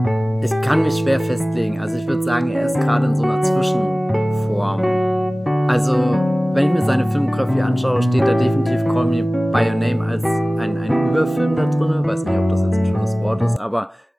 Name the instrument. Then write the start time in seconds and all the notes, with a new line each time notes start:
hollow-body jazz guitar
0.04 A2 A4
0.51 G4
0.72 E3 A4
1.20 A4
1.40 E3
1.87 E4
2.07 E3
2.55 C#4
2.75 D3 C4 G4
3.23 F#4
3.43 F#3
4.09 A2
4.15 A4
4.78 F#3
4.84 F#4
5.46 D3 F#4
5.93 C4
6.13 F#3
6.62 F#4
6.81 A2
7.28 D4
7.49 C3
7.96 B2
8.18 A2 E3 C#4 E4
8.22 G4
8.67 E4
8.86 E3
9.34 C#4
9.54 A2 A4
10.23 E3 G4
10.89 C#3 E3 B3 E4 G4
11.37 B3
11.57 D3
12.04 E3
12.26 F#2 F#3 E4
12.72 A3
12.95 A2
13.40 A#2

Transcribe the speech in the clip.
Ich kann mich schwer festlegen. Also ich würde sagen, er ist gerade in so einer Zwischenform. Also, wenn ich mir seine Filmografie anschaue, steht da definitiv Call Me By Your Name als ein, ein Überfilm da drinne. Weiß nicht, ob das jetzt ein schönes Wort ist, aber